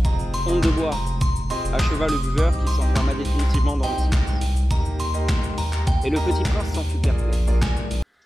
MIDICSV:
0, 0, Header, 1, 5, 480
1, 0, Start_track
1, 0, Key_signature, -3, "minor"
1, 0, Tempo, 582524
1, 39, Time_signature, 4, 2, 24, 8
1, 6613, End_track
2, 0, Start_track
2, 0, Title_t, "Synth bell"
2, 0, Program_c, 0, 98
2, 40, Note_on_c, 0, 82, 94
2, 280, Note_on_c, 0, 84, 100
2, 287, Note_off_c, 0, 82, 0
2, 761, Note_on_c, 0, 82, 95
2, 774, Note_off_c, 0, 84, 0
2, 1001, Note_on_c, 0, 84, 104
2, 1007, Note_off_c, 0, 82, 0
2, 1231, Note_off_c, 0, 84, 0
2, 1241, Note_on_c, 0, 84, 101
2, 1464, Note_off_c, 0, 84, 0
2, 1481, Note_on_c, 0, 87, 105
2, 1712, Note_off_c, 0, 87, 0
2, 1722, Note_on_c, 0, 87, 104
2, 1944, Note_off_c, 0, 87, 0
2, 1961, Note_on_c, 0, 86, 104
2, 2202, Note_on_c, 0, 84, 94
2, 2207, Note_off_c, 0, 86, 0
2, 2424, Note_off_c, 0, 84, 0
2, 2442, Note_on_c, 0, 84, 98
2, 2911, Note_off_c, 0, 84, 0
2, 2921, Note_on_c, 0, 84, 98
2, 3143, Note_off_c, 0, 84, 0
2, 3161, Note_on_c, 0, 79, 81
2, 3607, Note_off_c, 0, 79, 0
2, 3879, Note_on_c, 0, 82, 102
2, 4119, Note_on_c, 0, 84, 108
2, 4126, Note_off_c, 0, 82, 0
2, 4598, Note_on_c, 0, 82, 100
2, 4613, Note_off_c, 0, 84, 0
2, 4822, Note_off_c, 0, 82, 0
2, 4839, Note_on_c, 0, 79, 95
2, 5062, Note_off_c, 0, 79, 0
2, 5079, Note_on_c, 0, 82, 95
2, 5190, Note_off_c, 0, 82, 0
2, 5200, Note_on_c, 0, 82, 89
2, 5534, Note_off_c, 0, 82, 0
2, 6279, Note_on_c, 0, 80, 90
2, 6613, Note_off_c, 0, 80, 0
2, 6613, End_track
3, 0, Start_track
3, 0, Title_t, "Grand piano"
3, 0, Program_c, 1, 0
3, 37, Note_on_c, 1, 60, 77
3, 38, Note_on_c, 1, 65, 73
3, 40, Note_on_c, 1, 68, 72
3, 41, Note_on_c, 1, 75, 86
3, 283, Note_off_c, 1, 60, 0
3, 284, Note_off_c, 1, 65, 0
3, 285, Note_off_c, 1, 68, 0
3, 285, Note_off_c, 1, 75, 0
3, 396, Note_on_c, 1, 60, 73
3, 398, Note_on_c, 1, 65, 66
3, 400, Note_on_c, 1, 68, 69
3, 401, Note_on_c, 1, 75, 82
3, 970, Note_off_c, 1, 60, 0
3, 971, Note_off_c, 1, 65, 0
3, 972, Note_off_c, 1, 68, 0
3, 972, Note_off_c, 1, 75, 0
3, 1236, Note_on_c, 1, 60, 74
3, 1238, Note_on_c, 1, 65, 66
3, 1240, Note_on_c, 1, 68, 68
3, 1241, Note_on_c, 1, 75, 84
3, 1728, Note_off_c, 1, 60, 0
3, 1729, Note_off_c, 1, 65, 0
3, 1730, Note_off_c, 1, 68, 0
3, 1730, Note_off_c, 1, 75, 0
3, 1956, Note_on_c, 1, 60, 79
3, 1957, Note_on_c, 1, 63, 70
3, 1959, Note_on_c, 1, 67, 71
3, 1961, Note_on_c, 1, 75, 83
3, 2203, Note_off_c, 1, 60, 0
3, 2204, Note_off_c, 1, 63, 0
3, 2204, Note_off_c, 1, 67, 0
3, 2205, Note_off_c, 1, 75, 0
3, 2316, Note_on_c, 1, 60, 77
3, 2318, Note_on_c, 1, 63, 70
3, 2319, Note_on_c, 1, 67, 71
3, 2321, Note_on_c, 1, 75, 81
3, 2890, Note_off_c, 1, 60, 0
3, 2891, Note_off_c, 1, 63, 0
3, 2891, Note_off_c, 1, 67, 0
3, 2892, Note_off_c, 1, 75, 0
3, 3157, Note_on_c, 1, 60, 72
3, 3158, Note_on_c, 1, 63, 70
3, 3159, Note_on_c, 1, 67, 69
3, 3160, Note_on_c, 1, 75, 82
3, 3648, Note_off_c, 1, 60, 0
3, 3649, Note_off_c, 1, 63, 0
3, 3650, Note_off_c, 1, 67, 0
3, 3650, Note_off_c, 1, 75, 0
3, 3877, Note_on_c, 1, 58, 78
3, 3878, Note_on_c, 1, 63, 71
3, 3879, Note_on_c, 1, 67, 69
3, 3881, Note_on_c, 1, 75, 86
3, 4123, Note_off_c, 1, 58, 0
3, 4124, Note_off_c, 1, 63, 0
3, 4124, Note_off_c, 1, 67, 0
3, 4125, Note_off_c, 1, 75, 0
3, 4236, Note_on_c, 1, 58, 76
3, 4237, Note_on_c, 1, 63, 70
3, 4238, Note_on_c, 1, 67, 68
3, 4239, Note_on_c, 1, 75, 80
3, 4810, Note_off_c, 1, 58, 0
3, 4810, Note_off_c, 1, 63, 0
3, 4811, Note_off_c, 1, 67, 0
3, 4812, Note_off_c, 1, 75, 0
3, 5077, Note_on_c, 1, 58, 77
3, 5078, Note_on_c, 1, 63, 68
3, 5079, Note_on_c, 1, 67, 69
3, 5081, Note_on_c, 1, 75, 82
3, 5569, Note_off_c, 1, 58, 0
3, 5569, Note_off_c, 1, 63, 0
3, 5570, Note_off_c, 1, 67, 0
3, 5570, Note_off_c, 1, 75, 0
3, 5797, Note_on_c, 1, 58, 92
3, 5799, Note_on_c, 1, 65, 89
3, 5800, Note_on_c, 1, 68, 86
3, 5801, Note_on_c, 1, 74, 105
3, 6043, Note_off_c, 1, 58, 0
3, 6044, Note_off_c, 1, 65, 0
3, 6045, Note_off_c, 1, 68, 0
3, 6045, Note_off_c, 1, 74, 0
3, 6157, Note_on_c, 1, 58, 78
3, 6158, Note_on_c, 1, 65, 67
3, 6159, Note_on_c, 1, 68, 67
3, 6161, Note_on_c, 1, 74, 84
3, 6613, Note_off_c, 1, 58, 0
3, 6613, Note_off_c, 1, 65, 0
3, 6613, Note_off_c, 1, 68, 0
3, 6613, Note_off_c, 1, 74, 0
3, 6613, End_track
4, 0, Start_track
4, 0, Title_t, "Sub bass"
4, 0, Program_c, 2, 38
4, 39, Note_on_c, 2, 29, 105
4, 631, Note_off_c, 2, 29, 0
4, 759, Note_on_c, 2, 29, 90
4, 1253, Note_off_c, 2, 29, 0
4, 1359, Note_on_c, 2, 29, 87
4, 1959, Note_on_c, 2, 36, 101
4, 1971, Note_off_c, 2, 29, 0
4, 2551, Note_off_c, 2, 36, 0
4, 2679, Note_on_c, 2, 36, 91
4, 3172, Note_off_c, 2, 36, 0
4, 3278, Note_on_c, 2, 36, 93
4, 3879, Note_on_c, 2, 39, 106
4, 3891, Note_off_c, 2, 36, 0
4, 4471, Note_off_c, 2, 39, 0
4, 4599, Note_on_c, 2, 39, 92
4, 5092, Note_off_c, 2, 39, 0
4, 5199, Note_on_c, 2, 39, 90
4, 5799, Note_on_c, 2, 34, 105
4, 5811, Note_off_c, 2, 39, 0
4, 6391, Note_off_c, 2, 34, 0
4, 6519, Note_on_c, 2, 34, 90
4, 6613, Note_off_c, 2, 34, 0
4, 6613, End_track
5, 0, Start_track
5, 0, Title_t, "Drums"
5, 39, Note_on_c, 9, 36, 117
5, 39, Note_on_c, 9, 42, 82
5, 39, Note_on_c, 9, 82, 84
5, 121, Note_off_c, 9, 42, 0
5, 121, Note_off_c, 9, 82, 0
5, 122, Note_off_c, 9, 36, 0
5, 160, Note_on_c, 9, 82, 54
5, 242, Note_off_c, 9, 82, 0
5, 278, Note_on_c, 9, 46, 81
5, 278, Note_on_c, 9, 82, 61
5, 360, Note_off_c, 9, 46, 0
5, 360, Note_off_c, 9, 82, 0
5, 399, Note_on_c, 9, 82, 87
5, 481, Note_off_c, 9, 82, 0
5, 519, Note_on_c, 9, 36, 118
5, 520, Note_on_c, 9, 42, 69
5, 520, Note_on_c, 9, 82, 69
5, 521, Note_on_c, 9, 39, 120
5, 524, Note_on_c, 9, 38, 92
5, 602, Note_off_c, 9, 36, 0
5, 603, Note_off_c, 9, 39, 0
5, 603, Note_off_c, 9, 42, 0
5, 603, Note_off_c, 9, 82, 0
5, 606, Note_off_c, 9, 38, 0
5, 640, Note_on_c, 9, 82, 57
5, 722, Note_off_c, 9, 82, 0
5, 758, Note_on_c, 9, 46, 88
5, 758, Note_on_c, 9, 82, 61
5, 840, Note_off_c, 9, 46, 0
5, 840, Note_off_c, 9, 82, 0
5, 878, Note_on_c, 9, 82, 71
5, 961, Note_off_c, 9, 82, 0
5, 998, Note_on_c, 9, 42, 78
5, 998, Note_on_c, 9, 82, 78
5, 1000, Note_on_c, 9, 36, 106
5, 1080, Note_off_c, 9, 42, 0
5, 1080, Note_off_c, 9, 82, 0
5, 1082, Note_off_c, 9, 36, 0
5, 1119, Note_on_c, 9, 82, 63
5, 1201, Note_off_c, 9, 82, 0
5, 1238, Note_on_c, 9, 46, 72
5, 1238, Note_on_c, 9, 82, 54
5, 1320, Note_off_c, 9, 46, 0
5, 1320, Note_off_c, 9, 82, 0
5, 1360, Note_on_c, 9, 82, 75
5, 1442, Note_off_c, 9, 82, 0
5, 1477, Note_on_c, 9, 36, 110
5, 1477, Note_on_c, 9, 42, 68
5, 1477, Note_on_c, 9, 82, 70
5, 1480, Note_on_c, 9, 39, 111
5, 1483, Note_on_c, 9, 38, 83
5, 1560, Note_off_c, 9, 36, 0
5, 1560, Note_off_c, 9, 42, 0
5, 1560, Note_off_c, 9, 82, 0
5, 1562, Note_off_c, 9, 39, 0
5, 1566, Note_off_c, 9, 38, 0
5, 1600, Note_on_c, 9, 82, 56
5, 1683, Note_off_c, 9, 82, 0
5, 1718, Note_on_c, 9, 46, 86
5, 1718, Note_on_c, 9, 82, 61
5, 1800, Note_off_c, 9, 46, 0
5, 1800, Note_off_c, 9, 82, 0
5, 1840, Note_on_c, 9, 82, 68
5, 1923, Note_off_c, 9, 82, 0
5, 1959, Note_on_c, 9, 36, 117
5, 1959, Note_on_c, 9, 42, 81
5, 1959, Note_on_c, 9, 82, 81
5, 2042, Note_off_c, 9, 36, 0
5, 2042, Note_off_c, 9, 42, 0
5, 2042, Note_off_c, 9, 82, 0
5, 2080, Note_on_c, 9, 82, 52
5, 2162, Note_off_c, 9, 82, 0
5, 2198, Note_on_c, 9, 46, 85
5, 2198, Note_on_c, 9, 82, 60
5, 2280, Note_off_c, 9, 46, 0
5, 2280, Note_off_c, 9, 82, 0
5, 2318, Note_on_c, 9, 82, 85
5, 2401, Note_off_c, 9, 82, 0
5, 2439, Note_on_c, 9, 36, 116
5, 2440, Note_on_c, 9, 39, 120
5, 2440, Note_on_c, 9, 42, 67
5, 2440, Note_on_c, 9, 82, 69
5, 2444, Note_on_c, 9, 38, 94
5, 2522, Note_off_c, 9, 36, 0
5, 2522, Note_off_c, 9, 42, 0
5, 2522, Note_off_c, 9, 82, 0
5, 2523, Note_off_c, 9, 39, 0
5, 2526, Note_off_c, 9, 38, 0
5, 2560, Note_on_c, 9, 82, 56
5, 2642, Note_off_c, 9, 82, 0
5, 2678, Note_on_c, 9, 46, 83
5, 2678, Note_on_c, 9, 82, 63
5, 2760, Note_off_c, 9, 46, 0
5, 2760, Note_off_c, 9, 82, 0
5, 2798, Note_on_c, 9, 82, 71
5, 2800, Note_on_c, 9, 39, 69
5, 2880, Note_off_c, 9, 82, 0
5, 2882, Note_off_c, 9, 39, 0
5, 2918, Note_on_c, 9, 42, 79
5, 2918, Note_on_c, 9, 82, 77
5, 2920, Note_on_c, 9, 36, 105
5, 3000, Note_off_c, 9, 42, 0
5, 3000, Note_off_c, 9, 82, 0
5, 3002, Note_off_c, 9, 36, 0
5, 3039, Note_on_c, 9, 82, 57
5, 3121, Note_off_c, 9, 82, 0
5, 3157, Note_on_c, 9, 46, 77
5, 3157, Note_on_c, 9, 82, 53
5, 3240, Note_off_c, 9, 46, 0
5, 3240, Note_off_c, 9, 82, 0
5, 3280, Note_on_c, 9, 82, 76
5, 3362, Note_off_c, 9, 82, 0
5, 3397, Note_on_c, 9, 36, 110
5, 3397, Note_on_c, 9, 42, 72
5, 3397, Note_on_c, 9, 82, 73
5, 3399, Note_on_c, 9, 39, 104
5, 3403, Note_on_c, 9, 38, 86
5, 3479, Note_off_c, 9, 36, 0
5, 3479, Note_off_c, 9, 42, 0
5, 3479, Note_off_c, 9, 82, 0
5, 3482, Note_off_c, 9, 39, 0
5, 3485, Note_off_c, 9, 38, 0
5, 3520, Note_on_c, 9, 82, 58
5, 3602, Note_off_c, 9, 82, 0
5, 3637, Note_on_c, 9, 46, 89
5, 3637, Note_on_c, 9, 82, 63
5, 3720, Note_off_c, 9, 46, 0
5, 3720, Note_off_c, 9, 82, 0
5, 3760, Note_on_c, 9, 82, 69
5, 3842, Note_off_c, 9, 82, 0
5, 3878, Note_on_c, 9, 36, 118
5, 3878, Note_on_c, 9, 42, 86
5, 3878, Note_on_c, 9, 82, 83
5, 3961, Note_off_c, 9, 36, 0
5, 3961, Note_off_c, 9, 42, 0
5, 3961, Note_off_c, 9, 82, 0
5, 3999, Note_on_c, 9, 82, 52
5, 4081, Note_off_c, 9, 82, 0
5, 4117, Note_on_c, 9, 46, 83
5, 4117, Note_on_c, 9, 82, 60
5, 4199, Note_off_c, 9, 46, 0
5, 4199, Note_off_c, 9, 82, 0
5, 4238, Note_on_c, 9, 82, 86
5, 4320, Note_off_c, 9, 82, 0
5, 4359, Note_on_c, 9, 36, 117
5, 4359, Note_on_c, 9, 39, 124
5, 4359, Note_on_c, 9, 42, 74
5, 4359, Note_on_c, 9, 82, 69
5, 4363, Note_on_c, 9, 38, 95
5, 4441, Note_off_c, 9, 36, 0
5, 4441, Note_off_c, 9, 42, 0
5, 4441, Note_off_c, 9, 82, 0
5, 4442, Note_off_c, 9, 39, 0
5, 4445, Note_off_c, 9, 38, 0
5, 4479, Note_on_c, 9, 82, 59
5, 4561, Note_off_c, 9, 82, 0
5, 4596, Note_on_c, 9, 46, 87
5, 4596, Note_on_c, 9, 82, 65
5, 4679, Note_off_c, 9, 46, 0
5, 4679, Note_off_c, 9, 82, 0
5, 4717, Note_on_c, 9, 82, 73
5, 4719, Note_on_c, 9, 39, 70
5, 4800, Note_off_c, 9, 82, 0
5, 4802, Note_off_c, 9, 39, 0
5, 4837, Note_on_c, 9, 42, 76
5, 4837, Note_on_c, 9, 82, 77
5, 4839, Note_on_c, 9, 36, 108
5, 4920, Note_off_c, 9, 42, 0
5, 4920, Note_off_c, 9, 82, 0
5, 4922, Note_off_c, 9, 36, 0
5, 4958, Note_on_c, 9, 82, 60
5, 5040, Note_off_c, 9, 82, 0
5, 5077, Note_on_c, 9, 46, 76
5, 5077, Note_on_c, 9, 82, 55
5, 5159, Note_off_c, 9, 46, 0
5, 5159, Note_off_c, 9, 82, 0
5, 5199, Note_on_c, 9, 82, 71
5, 5282, Note_off_c, 9, 82, 0
5, 5317, Note_on_c, 9, 36, 115
5, 5317, Note_on_c, 9, 42, 69
5, 5317, Note_on_c, 9, 82, 71
5, 5319, Note_on_c, 9, 39, 107
5, 5323, Note_on_c, 9, 38, 82
5, 5399, Note_off_c, 9, 36, 0
5, 5399, Note_off_c, 9, 42, 0
5, 5399, Note_off_c, 9, 82, 0
5, 5402, Note_off_c, 9, 39, 0
5, 5405, Note_off_c, 9, 38, 0
5, 5440, Note_on_c, 9, 82, 55
5, 5522, Note_off_c, 9, 82, 0
5, 5558, Note_on_c, 9, 46, 88
5, 5558, Note_on_c, 9, 82, 64
5, 5640, Note_off_c, 9, 46, 0
5, 5640, Note_off_c, 9, 82, 0
5, 5680, Note_on_c, 9, 82, 70
5, 5762, Note_off_c, 9, 82, 0
5, 5799, Note_on_c, 9, 36, 123
5, 5799, Note_on_c, 9, 42, 79
5, 5799, Note_on_c, 9, 82, 79
5, 5881, Note_off_c, 9, 36, 0
5, 5882, Note_off_c, 9, 42, 0
5, 5882, Note_off_c, 9, 82, 0
5, 5919, Note_on_c, 9, 82, 55
5, 6002, Note_off_c, 9, 82, 0
5, 6037, Note_on_c, 9, 46, 81
5, 6037, Note_on_c, 9, 82, 62
5, 6120, Note_off_c, 9, 46, 0
5, 6120, Note_off_c, 9, 82, 0
5, 6158, Note_on_c, 9, 82, 83
5, 6241, Note_off_c, 9, 82, 0
5, 6279, Note_on_c, 9, 36, 114
5, 6280, Note_on_c, 9, 39, 121
5, 6280, Note_on_c, 9, 42, 69
5, 6280, Note_on_c, 9, 82, 72
5, 6283, Note_on_c, 9, 38, 94
5, 6362, Note_off_c, 9, 36, 0
5, 6362, Note_off_c, 9, 42, 0
5, 6362, Note_off_c, 9, 82, 0
5, 6363, Note_off_c, 9, 39, 0
5, 6366, Note_off_c, 9, 38, 0
5, 6400, Note_on_c, 9, 82, 56
5, 6482, Note_off_c, 9, 82, 0
5, 6517, Note_on_c, 9, 46, 86
5, 6517, Note_on_c, 9, 82, 62
5, 6600, Note_off_c, 9, 46, 0
5, 6600, Note_off_c, 9, 82, 0
5, 6613, End_track
0, 0, End_of_file